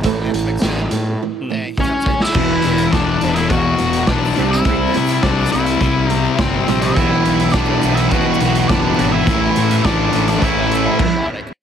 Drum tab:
CC |----------------|x---------------|----------------|----------------|
HH |x-x-x-x---------|--xxx-xxx-xxx-x-|x-xxx-xxx-x-x-xx|x-xxx-xxx-xxx-x-|
SD |----o----------o|----o--o----o---|----o-------o---|----o-------o---|
BD |o-----------o-o-|o---o---o---o---|o---o---o---o---|o---o---o---o---|

CC |------------x---|
HH |x-xxx-xxx-x-----|
SD |----o--o--------|
BD |o---o---o---o---|